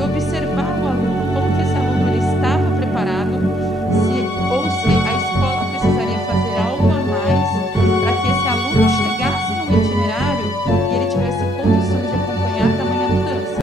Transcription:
0.03 3.86 F#1 soft
0.03 3.86 F#2 medium
0.03 0.32 F#2 medium
0.03 3.72 A3 medium
0.03 3.87 A3 soft
0.03 3.72 D4 medium
0.03 0.98 F#4 soft
0.03 3.86 F#4 soft
0.03 3.87 F#4 soft
0.03 0.98 D5 medium
0.03 3.86 D5 soft
0.03 3.86 F#5 medium
0.52 0.81 F#2 soft
1.00 1.29 F#2 soft
1.00 2.94 A4 medium
1.00 2.94 F#5 medium
1.49 1.78 F#3 soft
1.97 2.26 F#2 medium
2.46 2.75 F#2 soft
2.94 3.23 F#3 soft
3.43 3.71 F#2 soft
3.43 6.29 D5 soft
3.89 3.98 F#1 medium
3.89 3.98 F#2 medium
3.89 4.19 F#2 medium
3.89 4.27 F#3 medium
3.89 4.13 G#3 soft
3.89 4.13 A3 medium
3.89 4.27 F#4 medium
3.89 7.73 F#4 medium
3.89 7.77 F#5 medium
3.89 5.80 F#5 medium
3.89 7.77 A5 soft
3.89 5.80 C#6 medium
4.14 4.23 F#2 soft
4.14 4.22 G#3 medium
4.38 4.46 F#1 soft
4.38 4.46 F#2 soft
4.38 4.68 F#2 soft
4.38 4.46 F#3 soft
4.62 4.71 F#2 medium
4.62 4.70 G#3 soft
4.86 4.95 F#1 medium
4.86 4.94 F#2 medium
4.86 5.16 F#2 soft
4.86 5.09 A3 medium
5.11 5.19 F#2 soft
5.11 5.20 G#3 soft
5.35 5.43 F#1 soft
5.35 5.43 F#2 soft
5.35 5.65 F#3 soft
5.35 5.44 F#3 soft
5.59 5.67 F#2 soft
5.59 5.68 G#3 soft
5.83 5.91 F#1 medium
5.83 6.13 F#2 medium
5.83 5.92 F#2 medium
5.83 6.21 G#3 soft
5.83 6.07 A3 medium
5.83 6.21 F#4 medium
5.83 6.81 D5 medium
5.83 6.80 B5 medium
6.08 6.16 F#2 soft
6.08 6.17 G#3 soft
6.32 6.40 F#1 soft
6.32 6.40 F#2 soft
6.32 6.61 F#2 soft
6.32 6.42 F#3 soft
6.56 6.64 F#2 soft
6.56 6.65 G#3 soft
6.80 6.88 F#1 medium
6.80 6.88 F#2 medium
6.80 7.10 F#3 soft
6.80 7.04 A3 medium
6.80 7.78 C#5 medium
6.80 7.77 A5 medium
7.04 7.12 F#2 soft
7.04 7.14 G#3 soft
7.28 7.37 F#1 medium
7.28 7.36 F#2 soft
7.28 7.58 F#2 soft
7.28 7.38 F#3 soft
7.28 10.15 F#5 soft
7.53 7.61 F#2 soft
7.53 7.63 G#3 medium
7.76 7.85 F#1 medium
7.76 8.06 F#2 medium
7.76 7.85 F#2 medium
7.76 8.14 F#3 medium
7.76 8.02 G#3 medium
7.76 8.01 A3 medium
7.76 8.14 F#4 medium
7.76 9.67 F#5 medium
7.76 9.70 C#6 medium
8.01 8.09 F#2 soft
8.01 8.11 G#3 soft
8.25 8.34 F#1 soft
8.25 8.33 F#2 soft
8.25 8.55 F#2 soft
8.25 8.35 F#3 soft
8.50 8.58 F#2 soft
8.50 8.59 G#3 soft
8.74 8.82 F#1 medium
8.74 8.82 F#2 medium
8.74 9.03 F#2 soft
8.74 8.98 A3 medium
8.98 9.06 F#2 soft
8.98 9.08 G#3 soft
9.22 9.30 F#1 soft
9.22 9.31 F#2 soft
9.22 9.51 F#3 soft
9.22 9.32 F#3 soft
9.47 9.55 F#2 soft
9.47 9.56 G#3 soft
9.70 9.79 F#1 medium
9.70 9.78 F#2 medium
9.70 10.00 F#2 medium
9.70 10.08 G#3 soft
9.70 9.94 A3 medium
9.70 10.08 G#4 medium
9.70 10.68 D5 medium
9.70 10.66 B5 medium
9.94 10.02 F#2 medium
9.94 10.04 G#3 soft
10.18 10.27 F#1 soft
10.18 10.26 F#2 soft
10.18 10.48 F#2 soft
10.18 10.28 F#3 soft
10.43 10.51 F#2 soft
10.43 10.52 G#3 soft
10.67 10.76 F#1 medium
10.67 10.75 F#2 medium
10.67 10.97 F#3 soft
10.67 10.90 A3 medium
10.67 13.54 F4 soft
10.67 11.17 C#5 medium
10.67 13.54 F5 medium
10.67 11.16 A5 medium
10.91 10.99 F#2 soft
10.91 11.00 G#3 soft
11.15 11.25 F#1 soft
11.15 11.23 F#2 soft
11.15 11.45 F#2 soft
11.15 11.24 F#3 soft
11.15 11.65 B4 medium
11.15 11.63 G#5 medium
11.40 11.48 F#2 soft
11.40 11.48 G#3 soft
11.64 11.73 F#1 medium
11.64 11.72 F#2 medium
11.64 11.94 F#2 medium
11.64 12.02 F#3 medium
11.64 11.87 A3 medium
11.64 12.02 A3 medium
11.64 13.61 D4 medium
11.64 13.61 F#4 medium
11.64 13.61 A4 medium
11.64 13.54 D5 medium
11.64 13.61 D5 medium
11.64 13.58 A5 medium
11.88 11.96 F#2 soft
11.88 11.98 F#3 soft
12.12 12.21 F#1 soft
12.12 12.20 F#2 soft
12.12 12.42 F#2 soft
12.12 12.22 D3 soft
12.36 12.44 F#2 soft
12.36 12.46 F#3 soft
12.60 12.69 F#1 medium
12.60 12.68 F#2 medium
12.60 12.90 F#2 soft
12.60 12.84 A3 medium
12.85 12.93 F#2 soft
12.85 12.94 F#3 soft
13.09 13.18 F#1 soft
13.09 13.17 F#2 soft
13.09 13.17 D3 soft
13.09 13.39 F#3 soft
13.33 13.41 F#2 soft
13.33 13.42 F#3 soft
13.57 13.61 F#1 medium
13.57 13.61 F#2 medium
13.57 13.61 A3 soft
13.57 13.61 F#4 soft
13.57 13.61 G#5 medium

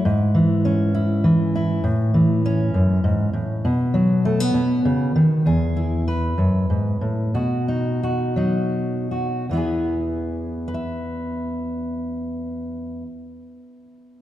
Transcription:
0.00 0.94 E4 medium
0.05 1.81 G#2 medium
0.34 1.23 E3 medium
0.65 1.81 C#4 medium
0.94 1.54 E4 medium
1.24 2.13 E3 medium
1.55 1.82 E4 medium
1.84 2.74 A2 medium
2.14 3.65 E3 medium
2.46 3.62 C#4 medium
2.74 3.04 F#2 medium
3.04 3.33 G#2 medium
3.33 3.64 A2 medium
3.65 4.53 B2 medium
3.94 5.42 F#3 medium
4.25 4.40 A3 medium
4.40 5.46 B3 medium
4.54 4.85 B2 medium
4.85 5.15 C#3 medium
5.16 5.46 D#3 medium
5.46 6.37 E2 medium
5.46 6.07 G#4 medium
5.77 7.30 E4 medium
6.08 7.34 B4 medium
6.38 6.69 F#2 medium
6.70 7.01 G#2 medium
7.01 7.34 A2 medium
7.34 9.49 B2 medium
7.34 8.02 F#4 medium
7.68 8.36 D#4 medium
8.03 9.10 F#4 medium
8.36 9.44 F#3 medium
8.36 9.45 D#4 medium
9.11 9.45 F#4 soft
9.49 13.01 E2 soft
9.49 13.03 E3 soft
9.49 13.05 B3 soft
9.55 10.67 E4 soft
9.55 10.74 G#4 soft
10.68 14.20 B4 medium
10.74 14.21 E5 medium

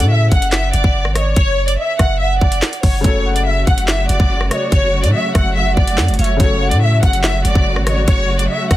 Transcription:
0.00 0.30 A2 loud
0.00 2.99 C#3 medium
0.00 3.00 A3 medium
0.00 3.01 F#4 medium
0.00 3.02 A4 medium
0.00 0.10 D5 medium
0.00 closed hi-hat medium
0.10 0.30 E5 medium
0.32 0.72 F#1 loud
0.32 1.12 F#5 medium
0.32 0.51 F#5 medium
0.32 kick loud
0.32 closed hi-hat medium
0.42 closed hi-hat medium
0.52 0.72 E5 loud
0.52 snare loud
0.52 clap loud
0.73 0.84 F#1 loud
0.73 1.13 D5 medium
0.73 closed hi-hat medium
0.84 1.07 F#1 loud
0.84 kick loud
1.05 1.35 G#1 loud
1.05 cross-stick medium
1.15 1.35 C#5 medium
1.15 1.35 D5 medium
1.15 cross-stick medium
1.15 closed hi-hat medium
1.36 1.77 F#1 loud
1.36 1.66 C#5 loud
1.36 1.76 C#5 loud
1.36 kick loud
1.36 closed hi-hat medium
1.68 1.78 D5 medium
1.68 closed hi-hat medium
1.78 1.98 E5 medium
1.78 2.18 E5 medium
1.99 2.40 F#1 loud
1.99 2.19 F#5 medium
1.99 kick loud
1.99 cross-stick medium
1.99 closed hi-hat medium
2.20 2.39 E5 medium
2.20 3.00 F#5 medium
2.41 2.62 F#1 loud
2.41 2.81 D5 medium
2.41 kick loud
2.52 closed hi-hat medium
2.62 snare loud
2.62 clap medium
2.73 closed hi-hat medium
2.83 3.03 F#1 loud
2.83 3.02 C#5 medium
2.83 kick loud
2.83 closed hi-hat medium
2.83 open hi-hat medium
3.01 3.65 F#1 loud
3.01 6.34 C#3 medium
3.01 6.37 C#3 medium
3.01 8.77 F#3 medium
3.01 6.35 A3 medium
3.01 8.77 A3 medium
3.01 6.37 F#4 medium
3.01 3.34 C#5 loud
3.01 kick loud
3.01 closed hi-hat medium
3.06 6.37 F#4 medium
3.06 6.38 A4 medium
3.25 3.45 F#5 medium
3.36 3.46 D5 medium
3.36 closed hi-hat medium
3.46 3.66 E5 medium
3.67 4.08 F#1 loud
3.67 4.47 F#5 medium
3.67 3.87 F#5 medium
3.67 kick loud
3.67 closed hi-hat medium
3.78 closed hi-hat medium
3.88 4.08 E5 medium
3.88 snare loud
3.88 clap loud
4.09 4.19 F#1 loud
4.09 4.49 D5 medium
4.09 closed hi-hat medium
4.20 4.50 F#1 loud
4.20 kick loud
4.41 cross-stick medium
4.51 4.71 C#5 medium
4.51 4.71 D5 medium
4.51 cross-stick medium
4.51 closed hi-hat medium
4.72 5.05 F#1 loud
4.72 5.02 C#5 loud
4.72 5.12 C#5 loud
4.72 kick loud
4.72 closed hi-hat medium
5.04 5.14 A2 loud
5.04 5.13 D5 medium
5.04 closed hi-hat medium
5.14 5.54 E5 medium
5.14 5.34 E5 medium
5.35 5.75 F#1 loud
5.35 5.55 F#5 medium
5.35 kick loud
5.35 cross-stick loud
5.35 closed hi-hat medium
5.56 5.75 E5 loud
5.56 6.15 F#5 medium
5.77 6.00 F#1 loud
5.77 6.16 D5 medium
5.77 kick loud
5.88 closed hi-hat medium
5.98 6.10 F#2 loud
5.98 snare loud
5.98 clap medium
6.08 6.18 F#1 loud
6.08 closed hi-hat medium
6.14 closed hi-hat medium
6.19 6.39 F#1 loud
6.19 6.38 C#5 medium
6.19 6.39 E5 medium
6.19 closed hi-hat medium
6.24 closed hi-hat medium
6.37 6.73 F#1 loud
6.37 8.77 C#3 medium
6.37 8.77 A3 medium
6.37 8.77 F#4 medium
6.37 6.69 C#5 loud
6.37 kick loud
6.37 closed hi-hat medium
6.41 8.77 F#4 medium
6.41 8.77 A4 medium
6.61 6.81 F#5 medium
6.71 7.01 A2 loud
6.71 6.81 D5 medium
6.71 closed hi-hat medium
6.82 7.01 E5 medium
6.82 7.02 E5 medium
7.03 7.43 F#1 loud
7.03 7.83 F#5 medium
7.03 7.22 F#5 medium
7.03 kick loud
7.03 closed hi-hat medium
7.13 closed hi-hat medium
7.24 7.43 E5 loud
7.24 snare loud
7.24 clap loud
7.45 7.55 F#1 loud
7.45 7.84 D5 medium
7.45 closed hi-hat medium
7.55 7.78 F#1 loud
7.55 kick loud
7.76 8.06 G#1 loud
7.76 cross-stick medium
7.87 8.06 C#5 medium
7.87 8.07 D5 medium
7.87 cross-stick medium
7.87 closed hi-hat medium
8.08 8.48 F#1 loud
8.08 8.37 C#5 loud
8.08 8.47 C#5 loud
8.08 kick loud
8.08 closed hi-hat medium
8.39 8.49 D5 medium
8.39 closed hi-hat medium
8.50 8.69 E5 medium
8.50 8.77 E5 medium
8.71 8.77 F#1 loud
8.71 8.77 F#5 medium
8.71 kick loud
8.71 cross-stick medium
8.71 closed hi-hat medium

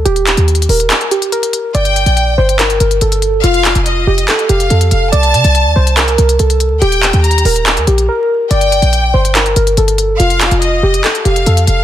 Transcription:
0.05 0.36 D#1 loud
0.05 0.65 G4 loud
0.05 closed hi-hat medium
0.16 closed hi-hat medium
0.27 clap loud
0.27 closed hi-hat medium
0.37 0.68 D#2 loud
0.37 closed hi-hat medium
0.48 closed hi-hat soft
0.55 closed hi-hat medium
0.62 closed hi-hat medium
0.69 0.90 D#1 loud
0.69 1.09 A#4 medium
0.69 open hi-hat medium
0.80 closed hi-hat medium
0.90 clap loud
0.90 closed hi-hat medium
1.01 closed hi-hat medium
1.11 1.30 G4 medium
1.11 closed hi-hat medium
1.22 closed hi-hat medium
1.32 1.72 A#4 medium
1.32 closed hi-hat medium
1.43 closed hi-hat medium
1.53 closed hi-hat medium
1.75 2.05 G1 loud
1.75 2.34 D5 loud
1.75 2.55 G5 loud
1.75 closed hi-hat medium
1.85 closed hi-hat medium
1.96 closed hi-hat medium
2.06 2.37 A#1 loud
2.06 closed hi-hat medium
2.17 closed hi-hat medium
2.38 2.79 G1 loud
2.38 2.57 C5 medium
2.49 closed hi-hat medium
2.59 2.78 A#4 medium
2.59 clap loud
2.59 closed hi-hat medium
2.70 closed hi-hat medium
2.80 3.01 G1 loud
2.80 2.99 A#4 medium
2.80 closed hi-hat medium
2.91 closed hi-hat medium
3.01 3.42 G1 loud
3.01 3.41 A4 medium
3.01 closed hi-hat medium
3.12 closed hi-hat medium
3.22 closed hi-hat medium
3.44 3.74 F1 loud
3.44 4.03 F4 loud
3.44 3.83 F5 loud
3.44 closed hi-hat medium
3.54 closed hi-hat medium
3.65 clap loud
3.65 closed hi-hat medium
3.75 4.06 F1 loud
3.75 closed hi-hat medium
3.86 4.46 D#5 medium
3.86 closed hi-hat medium
4.07 4.27 F1 loud
4.07 4.26 G4 medium
4.18 closed hi-hat medium
4.28 4.47 A4 medium
4.28 clap loud
4.28 closed hi-hat medium
4.39 closed hi-hat medium
4.49 4.70 F1 loud
4.49 4.68 G4 medium
4.49 4.89 F5 medium
4.49 closed hi-hat medium
4.60 closed hi-hat medium
4.70 4.91 F2 loud
4.70 5.10 A4 medium
4.70 closed hi-hat medium
4.81 closed hi-hat medium
4.91 5.12 F1 loud
4.91 5.12 F5 medium
4.91 closed hi-hat medium
5.12 5.35 C2 loud
5.12 5.72 D5 loud
5.12 5.93 A5 loud
5.12 closed hi-hat medium
5.23 closed hi-hat medium
5.34 5.44 C3 loud
5.34 closed hi-hat medium
5.44 5.67 C2 loud
5.44 closed hi-hat medium
5.55 closed hi-hat medium
5.66 5.76 D#2 loud
5.76 6.17 C2 loud
5.76 5.95 C5 medium
5.87 closed hi-hat medium
5.97 6.16 A#4 medium
5.97 clap loud
5.97 closed hi-hat medium
6.08 closed hi-hat medium
6.18 6.39 C2 loud
6.18 6.37 A#4 medium
6.18 closed hi-hat medium
6.29 closed hi-hat medium
6.39 6.73 C2 loud
6.39 6.79 A4 medium
6.39 closed hi-hat medium
6.50 closed hi-hat medium
6.60 closed hi-hat medium
6.71 6.81 D2 loud
6.82 7.12 D#1 loud
6.82 7.41 G4 loud
6.82 7.21 G5 loud
6.82 closed hi-hat medium
6.92 closed hi-hat medium
7.03 clap medium
7.03 closed hi-hat medium
7.13 7.44 D#2 loud
7.13 closed hi-hat medium
7.24 7.64 A#5 medium
7.24 closed hi-hat soft
7.31 closed hi-hat medium
7.38 closed hi-hat medium
7.45 7.78 D#1 loud
7.45 7.85 A#4 medium
7.45 open hi-hat medium
7.56 closed hi-hat medium
7.66 clap loud
7.66 closed hi-hat medium
7.77 7.87 D#2 loud
7.77 closed hi-hat medium
7.87 8.08 A#1 loud
7.87 8.06 G4 medium
7.87 closed hi-hat medium
7.98 closed hi-hat medium
8.08 8.48 A#4 medium
8.51 8.81 G1 loud
8.51 9.10 D5 medium
8.51 9.31 G5 loud
8.51 closed hi-hat medium
8.61 closed hi-hat medium
8.72 closed hi-hat medium
8.82 9.13 A#1 loud
8.82 closed hi-hat medium
8.93 closed hi-hat medium
9.14 9.55 G1 loud
9.14 9.33 C5 medium
9.25 closed hi-hat medium
9.35 9.54 A#4 medium
9.35 clap loud
9.35 closed hi-hat medium
9.46 closed hi-hat medium
9.56 9.77 G1 loud
9.56 9.76 A#4 medium
9.56 closed hi-hat medium
9.67 closed hi-hat medium
9.77 10.18 G1 loud
9.77 10.17 A4 medium
9.77 closed hi-hat medium
9.88 closed hi-hat medium
9.98 closed hi-hat medium
10.20 10.50 F1 loud
10.20 10.79 F4 medium
10.20 10.59 F5 loud
10.20 closed hi-hat medium
10.30 closed hi-hat medium
10.41 clap loud
10.41 closed hi-hat medium
10.51 10.82 F1 loud
10.51 closed hi-hat medium
10.62 11.22 D#5 medium
10.62 closed hi-hat medium
10.83 11.03 F1 loud
10.83 11.02 G4 medium
10.94 closed hi-hat medium
11.04 11.23 A4 medium
11.04 clap loud
11.04 closed hi-hat medium
11.15 closed hi-hat medium
11.25 11.46 F1 loud
11.25 11.44 G4 medium
11.25 11.65 F5 medium
11.25 closed hi-hat medium
11.36 closed hi-hat medium
11.46 11.67 F2 loud
11.46 11.83 A4 medium
11.46 closed hi-hat medium
11.57 closed hi-hat medium
11.67 11.83 F1 loud
11.67 11.83 F5 medium
11.67 closed hi-hat medium

